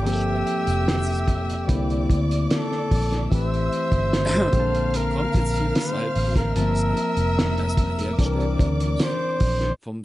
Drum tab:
HH |x-xxx-xxxxxxx-ox|xxxxxxxxx-xxx-ox|x-xxxxxxxxxxx-ox|
SD |----o-------oo-o|----o-------o--o|----o-------o--o|
BD |------o-o-o---o-|o--o--o---o----o|------o-o-o---o-|